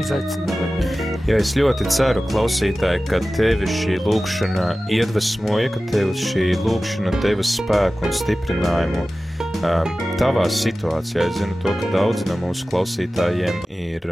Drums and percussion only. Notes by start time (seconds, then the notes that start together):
0.03 ride
0.48 snare, hi-hat pedal, ride
0.79 kick
0.94 ride
1.24 kick
1.39 snare, hi-hat pedal, ride
1.85 ride
2.30 snare, hi-hat pedal, ride
2.61 ride
2.75 ride
3.06 ride
3.21 snare, hi-hat pedal
3.51 kick, ride
3.66 ride
4.11 snare, hi-hat pedal, ride
4.43 ride
4.56 ride
5.02 snare, hi-hat pedal, ride
5.33 ride
5.47 ride
5.92 snare, hi-hat pedal, ride
6.22 snare, ride
6.52 snare
6.67 snare
6.82 snare, hi-hat pedal
7.12 kick, crash
7.73 snare, hi-hat pedal, ride
8.04 ride
8.19 ride
8.64 snare, hi-hat pedal, ride
8.94 ride
9.09 ride
9.54 snare, hi-hat pedal, ride
10.00 ride
10.44 snare, hi-hat pedal, ride
10.75 ride
10.90 ride
11.21 snare
11.36 snare, hi-hat pedal, ride
11.67 ride
11.82 ride
11.96 snare
12.12 snare
12.26 snare, hi-hat pedal, ride
12.56 ride
12.71 ride
13.16 snare, hi-hat pedal, ride
13.47 snare, ride
13.62 ride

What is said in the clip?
izaicinājumiem. Jā, es ļoti ceru, klausītāji, ka tevi šī lūkšana iedvesmoja, ka tev šī lūkšana deva spēku un stiprinājumu um, tavā situācijā. Es zinu to, ka daudzi no mūsu klausītājiem ir